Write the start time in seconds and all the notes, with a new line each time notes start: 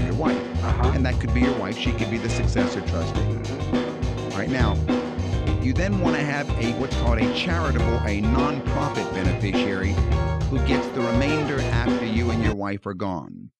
Already playing: A#1 F3 G3 A#3 C#4
0.11 muted clean electric guitar stroke, closed hi-hat
0.25 A#3 F4 G4 C#5, snare
0.42 snare
0.54 F2, muted clean electric guitar stroke, open hi-hat
0.69 C#2 A#3 F4 G4 C#5, kick, closed hi-hat
0.83 D#2 A#3 F4 G4 C#5, kick, closed hi-hat
0.98 closed hi-hat
1.12 muted clean electric guitar stroke, kick, closed hi-hat
1.28 C#2 A#3 F4 G4 C#5, closed hi-hat
1.42 A#3 F4 G4 C#5, snare
1.57 closed hi-hat
1.71 muted clean electric guitar stroke, closed hi-hat
1.85 A#3 F4 G4 C#5, kick, closed hi-hat
1.99 A#3 F4 G4 D#5, closed hi-hat
2.14 muted fingered electric bass stroke, muted clean electric guitar stroke, snare, closed hi-hat
2.28 A#1 A#3 F4 G4 D#5, snare, closed hi-hat
2.43 muted clean electric guitar stroke, kick, closed hi-hat
2.56 A#3 F4 G4 C#5, snare
2.73 snare, closed hi-hat
2.86 F2, muted clean electric guitar stroke, open hi-hat
3.01 G1 A#3 F4 G4 C#5, closed hi-hat
3.15 G#1 D#3 F#3 A#3 C4 D#4 F#4 C5, kick, closed hi-hat
3.30 closed hi-hat
3.44 muted clean electric guitar stroke, closed hi-hat
3.60 F#1 A#3 D#4 F#4 C5, closed hi-hat
3.73 A#3 D#4 F#4 D5, snare
3.88 closed hi-hat
4.02 muted clean electric guitar stroke, kick, snare, closed hi-hat
4.17 A#3 D#4 F#4 C5, closed hi-hat
4.30 muted clean electric guitar stroke, closed hi-hat
4.46 muted fingered electric bass stroke, snare, closed hi-hat
4.59 D#2 A#3 D#4 F#4 D5, kick, snare, closed hi-hat
4.75 closed hi-hat
4.88 A#3 D#4 F#4 C5, snare
5.05 snare, closed hi-hat
5.18 F#2, muted clean electric guitar stroke, open hi-hat
5.33 F#1 A#3 D#4 F#4 C5, kick, closed hi-hat
5.47 F1 G3 A#3 D#4 G4 C5, kick, closed hi-hat
5.62 closed hi-hat
5.76 muted clean electric guitar stroke, kick, closed hi-hat
5.91 A#1 A#3 D#4 G4 C5, closed hi-hat
6.05 A#3 D#4 G4 C5, snare
6.34 muted clean electric guitar stroke, open hi-hat
6.49 A#3 D#4 G4 C5, kick, closed hi-hat
6.62 A#3 D#4 G4 D5, closed hi-hat
6.78 muted fingered electric bass stroke, muted clean electric guitar stroke, snare
6.91 C2 A#3 D#4 G4 D5, closed hi-hat
7.06 kick, closed hi-hat
7.21 A#3 D#4 G4 C5, snare
7.36 snare, closed hi-hat
7.50 F2, muted clean electric guitar stroke, open hi-hat
7.65 D2 A#3 D#4 G4 C5, closed hi-hat
7.79 D#2 F3 A#3 C#4 F4 G4 A#4 C#5, kick, closed hi-hat
7.94 closed hi-hat
8.07 muted clean electric guitar stroke, closed hi-hat
8.23 C#2 A#3 F4 G4 A#4 C#5, closed hi-hat
8.37 A#3 F4 G4 A#4 D#5, snare
8.65 C#4 G4 A#4 C#5, muted clean electric guitar stroke, kick, snare, open hi-hat
8.81 A#3 F4 G4 C#5, closed hi-hat
8.94 A#3 F4 G4 A#4, muted clean electric guitar stroke, closed hi-hat
9.11 muted fingered electric bass stroke, snare, closed hi-hat
9.23 A#1 A#3 F4 G4 D#5, kick, snare, closed hi-hat
9.39 muted clean electric guitar stroke, closed hi-hat
9.53 A#3 F4 G4 C#5, snare
9.70 snare, closed hi-hat
9.82 F2, muted clean electric guitar stroke, open hi-hat
9.97 C#2 A#3 F4 G4 C#5, kick, closed hi-hat
10.10 D#2 A#3 C#4 F4 G4 A#4 C#5, kick, closed hi-hat
10.27 closed hi-hat
10.40 muted clean electric guitar stroke, kick, closed hi-hat
10.56 C#2 A#3 F4 G4 A#4 C#5, closed hi-hat
10.69 A#3 F4 G4 A#4 C#5, snare
10.86 closed hi-hat
10.97 C#4 G4 A#4 C#5, muted clean electric guitar stroke, open hi-hat
11.14 A#3 F4 G4 C#5, kick, closed hi-hat
11.26 A#3 F4 G4 A#4, closed hi-hat
11.30 D#5
11.43 muted fingered electric bass stroke, muted clean electric guitar stroke, snare, closed hi-hat
11.57 A#1 A#3 F4 G4 D#5, snare, closed hi-hat
11.72 muted clean electric guitar stroke, kick, closed hi-hat
11.86 A#3 F4 G4 C#5, snare
12.04 snare
12.15 F2, muted clean electric guitar stroke, open hi-hat
12.29 G1 A#3 F4 G4 C#5, closed hi-hat
12.42 G#1 D#3 F#3 A#3 C4 D#4 F#4 C5, kick, closed hi-hat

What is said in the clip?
your wife, Uh-huh. and that could be your wife. She could be the successor trustee. hmm All right. Now, you then want to have a what's called a charitable, a nonprofit beneficiary who gets the remainder after you and your wife are gone.